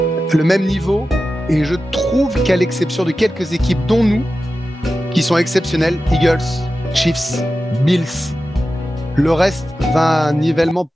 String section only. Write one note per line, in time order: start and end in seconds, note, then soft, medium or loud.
0.00 1.07 E3 medium
0.00 1.07 E4 medium
0.00 1.07 G#4 medium
0.00 1.07 B4 medium
1.10 10.71 B3 medium
1.10 3.56 C#4 medium
1.10 3.56 D#4 medium
3.59 8.52 G3 medium
3.59 8.51 F#4 medium
8.53 10.71 D#3 medium
8.53 10.71 C#4 medium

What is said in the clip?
Le même niveau, et je trouve qu'à l'exception de quelques équipes, dont nous, qui sont exceptionnelles, Eagles, Chiefs, Bills, le reste va un nivellement